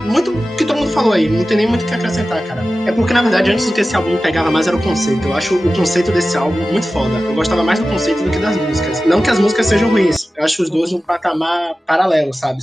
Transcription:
Already playing: B3 E4 B4 E5
0.34 A1 A3 A4 C5 E5
0.78 A1 A4 C5 E5
1.24 A1 A4 C5 E5
1.70 F2 F3 A4 C5 F5
2.12 F2 A4 C5 F5
2.56 F2 A3 A4 C5 F5
3.00 F2 B3 A4 C5 F5
3.43 F2 A4 C5 F5
3.87 F2 C4 A4 C5 F5
4.32 E2 A#3 G4 C5
4.37 G5
4.77 E2 A3 G4 C5 G5
5.19 E2 G3 G4 C5 G5
5.64 F2 F3 A4 C5 F5
6.07 F2 A4 C5 F5
6.50 F2 A4 C5 F5
6.60 G3
6.69 F3
6.77 E3
6.86 F3
6.93 C2 A3 A4 C5 E5
7.39 C2 A4 C5 E5
7.82 C2 D4 A4 C5 E5
8.26 D#2 D#4 A4 B4 F#5
8.71 D#2 A4 B4 F#5
9.16 D#2 F#4 A4 F#5
9.20 B4
9.58 F#4
9.63 E2 E4 G4 B4 E5
10.10 E2 D4 G4 E5

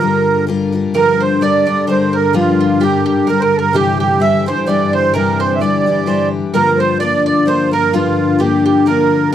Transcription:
Already playing: G2 D3 A#4
0.01 D3 G3 F4 A#4
0.47 D3 G3 F4 A#4
0.72 D3 G3 F4 A#4
0.94 G2 D3 F3 G3 D4 A#4
1.20 C5
1.41 D3 G3 D4 A#4 D5
1.66 D3 G3 D4 A#4 D5
1.87 D3 G3 D4 A#4 C5
2.13 A#4
2.33 G2 D3 F3 G3 D4 F4 A#4
2.60 F4
2.80 D3 G3 D4 G4 A#4
3.06 G4
3.27 D3 G3 D4 A#4
3.40 A#4 C5
3.57 A4 A#4
3.73 C3 E3 G3 D4 G4
4.00 G4
4.20 E3 G3 D4 G4 E5
4.46 E3 G3 D4 G4 C5
4.66 E3 G3 D4 G4 D5
4.93 C5
5.14 C3 E3 G3 D4 G4 A#4
5.40 C5
5.56 E5
5.61 E3 G3 D4 G4 D5
5.86 E3 G3 D4 G4
6.06 E3 G3 D4 G4 C5
6.53 G2 D3 F3 A#3 D4 F4 A#4
6.78 C5
7.00 F3 A#3 D4 F4 D5
7.26 D5
7.46 F3 A#3 D4 F4 C5
7.71 F3 A#3 D4 F4 A#4
7.93 G2 D3 F3 A#3 D4 F4
8.39 F3 A#3 D4 F4 G4
8.66 G4
8.86 F3 A#3 D4 F4 A#4

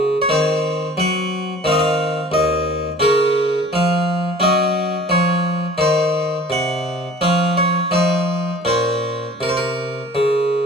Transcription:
Already playing: C#3 A#3
0.22 C#5
0.29 D#3 C4 C5
0.97 F#3 F#5
1.64 D#3 C4 F5
1.72 D#5
1.79 F5
2.32 D#2 D#5
3.00 C#3 C#4 A#4
3.73 F3 F5
4.40 F#3 C#4 D#5
5.09 F3 C#5
5.78 D#3 D#4 C5
6.50 C3 F#5
7.21 F3 C#4 F5
7.57 C#5
7.91 F3 D#4 C5
8.65 A#2 C#4 C5
9.41 C3 A#4
9.49 C5
9.57 A#4
10.15 C#3

